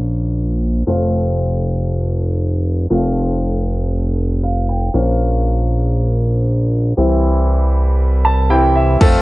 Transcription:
Already playing: A#1 F3 A#3 C#4 F4
0.87 F1 F3 A3 C4 F4
2.90 F1 F3 A3 C4 F4
4.43 F5
4.69 G5
4.94 A#1 F3 A#3 C#4 F4
6.97 C2 E3 G3 C4 E4
8.25 A5
8.50 E3 G3 C4 E4 G5
8.76 E5
9.01 F1 F3 A3 C4 F4 A4, kick, closed hi-hat, crash, shaker
9.14 shaker

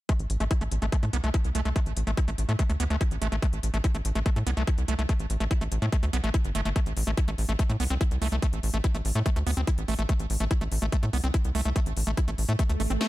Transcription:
0.09 A3, kick, closed hi-hat
0.19 A1, closed hi-hat
0.30 A1, closed hi-hat
0.40 A1 A3, closed hi-hat
0.51 E4, kick, closed hi-hat
0.61 A1 A3, closed hi-hat
0.72 A1, closed hi-hat
0.82 A1 A3, closed hi-hat
0.92 A3, kick, closed hi-hat
1.03 A2 A3, closed hi-hat
1.13 C2 B3, closed hi-hat
1.24 C2 A3, closed hi-hat
1.34 E4, kick, closed hi-hat
1.44 C2, closed hi-hat
1.55 C2 A3, closed hi-hat
1.65 C2 A3, closed hi-hat
1.76 A3, kick, closed hi-hat
1.86 A1, closed hi-hat
1.97 A1, closed hi-hat
2.07 A1 A3, closed hi-hat
2.17 E4, kick, closed hi-hat
2.28 A1 A3, closed hi-hat
2.38 A1, closed hi-hat
2.49 A2 A3, closed hi-hat
2.59 A3, kick, closed hi-hat
2.70 D2 A3, closed hi-hat
2.80 D2 B3, closed hi-hat
2.90 D2 A3, closed hi-hat
3.01 E4, kick, closed hi-hat
3.11 A1, closed hi-hat
3.22 A1 A3, closed hi-hat
3.32 A1 A3, closed hi-hat
3.42 A3, kick, closed hi-hat
3.53 A1, closed hi-hat
3.63 A1, closed hi-hat
3.74 A1 A3, closed hi-hat
3.84 E4, kick, closed hi-hat
3.95 A1 A3, closed hi-hat
4.05 A1, closed hi-hat
4.15 A1 A3, closed hi-hat
4.26 A3, kick, closed hi-hat
4.36 A2 A3, closed hi-hat
4.47 C2 B3, closed hi-hat
4.57 C2 A3, closed hi-hat
4.67 E4, kick, closed hi-hat
4.78 C2, closed hi-hat
4.88 C2 A3, closed hi-hat
4.99 C2 A3, closed hi-hat
5.09 A3, kick, closed hi-hat
5.20 A1, closed hi-hat
5.30 A1, closed hi-hat
5.40 A1 A3, closed hi-hat
5.51 E4, kick, closed hi-hat
5.61 A1 A3, closed hi-hat
5.72 A1, closed hi-hat
5.82 A2 A3, closed hi-hat
5.92 A3, kick, closed hi-hat
6.03 D2 A3, closed hi-hat
6.13 B1 B3, closed hi-hat
6.24 A1 A3, closed hi-hat
6.34 E4, kick, closed hi-hat
6.45 G1, closed hi-hat
6.55 G1 A3, closed hi-hat
6.65 G1 A3, closed hi-hat
6.76 A3, kick, closed hi-hat
6.86 A1, closed hi-hat
6.97 A1, open hi-hat
7.07 A1 A3, closed hi-hat
7.17 E4, kick, closed hi-hat
7.28 A1 A3, closed hi-hat
7.38 A1, open hi-hat
7.49 A1 A3, closed hi-hat
7.59 A3, kick, closed hi-hat
7.70 A2 A3, closed hi-hat
7.80 C2 B3, open hi-hat
7.90 C2 C4, closed hi-hat
8.01 E4, kick, closed hi-hat
8.11 C2, closed hi-hat
8.22 C2 A3, open hi-hat
8.32 C2 A3, closed hi-hat
8.42 A3, kick, closed hi-hat
8.53 A1, closed hi-hat
8.63 A1, open hi-hat
8.74 A1 A3, closed hi-hat
8.84 E4, kick, closed hi-hat
8.94 A1 A3, closed hi-hat
9.05 A1, open hi-hat
9.15 A2 A3, closed hi-hat
9.26 A3, kick, closed hi-hat
9.36 D2 A3, closed hi-hat
9.47 D2 B3, open hi-hat
9.57 D2 C4, closed hi-hat
9.67 E4, kick, closed hi-hat
9.78 A1, closed hi-hat
9.88 A1 A3, open hi-hat
9.99 A1 A3, closed hi-hat
10.09 A3, kick, closed hi-hat
10.20 A1, closed hi-hat
10.30 A1, open hi-hat
10.40 A1 A3, closed hi-hat
10.51 E4, kick, closed hi-hat
10.61 A1 A3, closed hi-hat
10.72 A1, open hi-hat
10.82 A1 A3, closed hi-hat
10.92 A3, kick, closed hi-hat
11.03 A2 A3, closed hi-hat
11.13 C2 B3, open hi-hat
11.24 C2 C4, closed hi-hat
11.34 E4, kick, closed hi-hat
11.45 C2, closed hi-hat
11.55 C2 A3, open hi-hat
11.65 C2 A3, closed hi-hat
11.76 A3, kick, closed hi-hat
11.86 A1, closed hi-hat
11.97 A1, open hi-hat
12.07 A1 A3, closed hi-hat
12.17 E4, kick, closed hi-hat
12.28 A1 A3, closed hi-hat
12.38 A1, open hi-hat
12.49 A2 A3, closed hi-hat
12.59 A3, kick, closed hi-hat, swell
12.70 D2 A3, closed hi-hat
12.80 A1 A3, open hi-hat
12.90 A1 C4, closed hi-hat
13.01 A3, snare

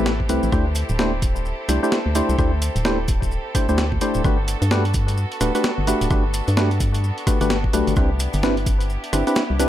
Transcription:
Already playing: A1 A3 C4 E4 G4 A4 B4
0.06 snare, maracas
0.20 kick
0.29 C2 A3 C4 E4 G4 B4, closed hi-hat, maracas
0.43 A1, maracas
0.52 D2 A3 D4 E4 G4 A4 C5, kick, cross-stick, maracas
0.75 closed hi-hat, maracas
0.89 D1, maracas
0.99 A3 D4 E4 G4 C5, snare, maracas
1.22 kick, closed hi-hat, maracas
1.36 maracas
1.45 maracas
1.69 C2 A3 D4 E4 G4 C5, cross-stick, closed hi-hat, maracas
1.83 A3 D4 E4 G4 C5, maracas
1.92 snare, maracas
2.06 D2
2.15 A3 D4 E4 G4 C5, closed hi-hat, maracas
2.29 C2, maracas
2.39 D2 A3 D4 E4 G4 C5, kick, cross-stick, maracas
2.62 closed hi-hat, maracas
2.76 D1, closed hi-hat, maracas
2.85 A3 D4 E4 G4 C5, snare, maracas
3.08 kick, closed hi-hat, maracas
3.22 kick, maracas
3.31 maracas
3.55 A3 D4 E4 G4 C5, kick, cross-stick, closed hi-hat, maracas
3.69 D2 A3 D4 E4 G4 C5, maracas
3.78 snare, maracas
3.92 D2, kick
4.01 A3 D4 E4 G4 C5, closed hi-hat, maracas
4.14 D1, maracas
4.24 G1 A3 B3 D4 F#4 G4 B4, kick, cross-stick, maracas
4.48 closed hi-hat, maracas
4.62 G2, closed hi-hat, maracas
4.71 A3 D4 F#4 G4 B4, snare, maracas
4.85 closed hi-hat
4.94 kick, closed hi-hat, maracas
5.08 closed hi-hat, maracas
5.17 maracas
5.32 closed hi-hat
5.41 D1 A3 D4 F#4 G4 B4, cross-stick, closed hi-hat, maracas
5.55 A3 D4 F#4 G4 B4, closed hi-hat, maracas
5.64 snare, maracas
5.78 G1
5.87 A3 D4 F#4 G4 B4, closed hi-hat, maracas
6.01 D1, closed hi-hat, maracas
6.10 G1 A3 D4 F#4 G4 B4, kick, cross-stick, maracas
6.34 closed hi-hat, maracas
6.48 G2, closed hi-hat, maracas
6.57 A3 D4 F#4 G4 B4, snare, maracas
6.71 closed hi-hat
6.80 kick, closed hi-hat, maracas
6.94 closed hi-hat, maracas
7.04 maracas
7.18 closed hi-hat
7.27 A3 D4 F#4 G4 B4, kick, cross-stick, closed hi-hat, maracas
7.41 G1 A3 D4 F#4 G4 B4, closed hi-hat, maracas
7.50 snare, maracas
7.64 kick
7.73 B1 A3 D4 F#4 G4 B4, closed hi-hat, maracas
7.87 G1, closed hi-hat, maracas
7.96 C2 C4 D4 E4 G4 B4, kick, cross-stick, maracas
8.20 closed hi-hat, maracas
8.33 G1, closed hi-hat, maracas
8.43 C4 D4 E4 G4 B4, snare, maracas
8.57 closed hi-hat
8.66 kick, closed hi-hat, maracas
8.80 closed hi-hat, maracas
8.90 maracas
9.04 closed hi-hat
9.13 G1 C4 D4 E4 G4 B4, cross-stick, closed hi-hat, maracas
9.27 C4 D4 E4 G4 B4, closed hi-hat, maracas
9.36 snare, maracas
9.50 C2
9.60 C4 D4 E4 G4 B4, closed hi-hat, maracas

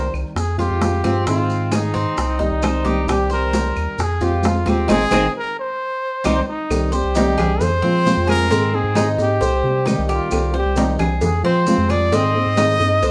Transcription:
Already playing: C3 D#3 G3 C4 G4 C5
0.14 C2, claves, maracas
0.36 F2 G#4, muted nylon-string guitar stroke, high bongo, high conga, maracas
0.58 F2 F3 G#3 C4 F4 G4, high bongo, high conga, maracas
0.71 F2
0.81 F3 G#3 C4 F4, high bongo, low bongo, high conga, maracas
1.04 G2 F3 G#3 C4 F4, high bongo, high conga, claves, maracas
1.27 G#2 D#3 G#3 C4 D#4 F4 G#4, high bongo, high conga, maracas
1.50 high bongo, high conga, maracas
1.72 D#4 G#4, high bongo, high conga, claves, maracas
1.94 G#2 C4, high bongo, high conga, maracas
2.17 C2, muted nylon-string guitar stroke, high bongo, high conga, maracas
2.39 C2 D#3 G3 C4 D#4 G4, high bongo, high conga, maracas
2.52 C2
2.62 D#3 G3 C4 G4 C5, high bongo, low bongo, high conga, claves, maracas
2.85 C2 D#3 G3 C4 G4, high conga, maracas
3.08 C2 C3 D#3 G3 C4 G4, high bongo, high conga, claves, maracas
3.30 A#4 C5, high bongo, high conga, maracas
3.53 high bongo, high conga, maracas
3.76 D#2, claves, maracas
3.98 F2 G#4, muted nylon-string guitar stroke, high bongo, high conga, maracas
4.21 F2 F3 G#3 C4 F4 G4, high bongo, high conga, maracas
4.33 F2
4.43 F3 G#3 C4 F4, high bongo, low bongo, high conga, maracas
4.66 D#2 F3 G#3 C4 F4 G4, high bongo, high conga, claves, maracas
4.88 G#1 D#3 G#3 C4 D#4 G#4, high bongo, high conga, claves, maracas
5.11 G#1 D#3 G#3 C4 D#4 G#4, high bongo, high conga, claves, maracas
5.37 A#4
5.60 C5
6.24 C2 D#3 G3 C4 D#4 G4, high bongo, high conga, claves, maracas
6.48 D#4
6.70 C2 C3 D#3 G3 C4 G4, cowbell, high conga, claves, maracas
6.92 G3 C4 G4 C5, high conga, maracas
7.05 C2
7.15 C3 D#3 G3 C4 D#4 G4, cowbell, high conga, maracas
7.38 C2 G3 C4 G#4, cowbell, high conga, low conga, claves, maracas
7.61 F2 C5, muted nylon-string guitar stroke, cowbell, high conga, low conga, maracas
7.82 F3 G#3 C4 F4, high conga
8.06 C3 F3 G#3 C4 F4, cowbell, high conga, maracas
8.17 F2
8.28 G#4 A#4, cowbell, high conga, claves, maracas
8.50 G#2 D#3 G#3 C4 D#4 G#4, cowbell, maracas
8.73 C4 D#4 G#4, high conga
8.84 G#2
8.95 D#3 G#3 C4 D#4 G#4, cowbell, high conga, claves, maracas
9.18 G#2 C4 D#4 G4 G#4, cowbell, maracas
9.41 C2 C5, muted nylon-string guitar stroke, cowbell, high conga, maracas
9.64 C3 G3 C4 G4, high conga
9.86 C3 D#3 G3 C4 D#4 G4, cowbell, high conga, claves, maracas
9.99 C2
10.09 F4 G4, cowbell, maracas
10.31 C2 C3 D#3 G3 C4 G4, cowbell, high conga, claves, maracas
10.54 G3 C4 G4 C5, high conga
10.58 G4
10.66 C2
10.76 C3 D#3 G3 C4 D#4 G4, cowbell, high conga, maracas
10.98 C2 G3 C4 G4 G#4, cowbell, high conga, low conga, claves, maracas
11.21 F2 G#4, muted nylon-string guitar stroke, cowbell, high conga, low conga, maracas
11.43 F3 G#3 C4 F4 C5, high conga
11.66 C3 F3 G#3 C4 F4, cowbell, high conga, maracas
11.78 F2
11.89 G#4 D5, cowbell, high conga, claves, maracas
12.12 G#2 D#3 G#3 C4 D#4 G#4 D#5, cowbell, high conga, maracas
12.35 C4 D#4 G#4, high conga
12.46 G#2
12.56 D#3 G#3 C4 D#4 G#4, cowbell, high conga, claves, maracas
12.80 G2 C4 D#4 G#4, cowbell, maracas
13.03 C2 C5, muted nylon-string guitar stroke, cowbell, high conga, maracas

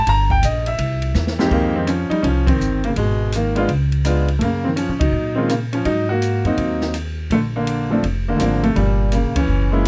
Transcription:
0.07 G1 A#5, kick, ride
0.30 G5, kick
0.43 A#1 D#5, kick, hi-hat pedal, ride
0.66 E5, ride
0.78 C2, kick, ride
1.02 ride
1.14 E2, snare, hi-hat pedal
1.27 snare
1.39 F2 G#3 C4 D#4 G4, snare
1.51 F2 D#3 A#3, kick, crash
1.75 D#3 C4
1.87 F3 C#4, hi-hat pedal, ride
2.10 G3 D#4, muted upright bass stroke, ride
2.23 C2 F3 C#4, kick, ride
2.46 D#3 C4, kick, ride
2.59 G1, hi-hat pedal
2.84 C#3 A#3, ride
2.96 G#1 B2 G#3, kick, ride
3.32 D#3 A#3, hi-hat pedal, ride
3.55 G#3 B3 D4 F4, ride
3.68 C#2, kick, ride
3.92 ride
4.04 G#3 B3 D4 F4, cross-stick, hi-hat pedal, ride
4.28 ride
4.39 F#2 A3 A#3, kick, ride
4.44 C#3
4.64 D#3 C4
4.76 F3 C#4, hi-hat pedal, ride
4.89 A#2 C#4
4.99 C#3 F#3 D#4, kick, ride
5.13 A#2
5.35 D#3 G#3 A#3 C4 C#4 F4
5.49 C#3 A#3, cross-stick, hi-hat pedal, ride
5.73 F3 C#4, ride
5.85 G#2 F#3 D#4, kick, ride
6.09 A#3 F#4
6.22 hi-hat pedal, ride
6.44 F#2 F#3 A#3 C4 D#4, ride
6.57 D#2, kick, ride
6.81 snare
6.94 cross-stick, hi-hat pedal, ride
7.30 A#1 D3 A3, kick, ride
7.56 D3 A#3
7.67 hi-hat pedal, ride
7.90 F3 A3 C4 D4
8.03 F1, kick, ride
8.28 D3 A#3
8.37 G#1 F3 A3 A#3 C4 D4, cross-stick, hi-hat pedal, ride
8.42 D3
8.63 C3 A3, ride
8.76 G1 A#2 G3, kick, ride
9.12 C#3 A#3, hi-hat pedal, ride
9.23 A#1
9.35 F1 E3 C#4, kick, ride
9.47 F#1
9.71 G#3 A#3 C#4 E4

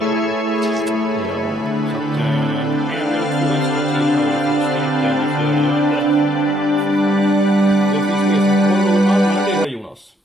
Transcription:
Already playing: A3 E4 G#4 B4 C#5 B5
1.29 D3
1.55 C4 D4
2.54 F5
3.49 G4
6.02 G3
6.80 F#5
7.25 B4

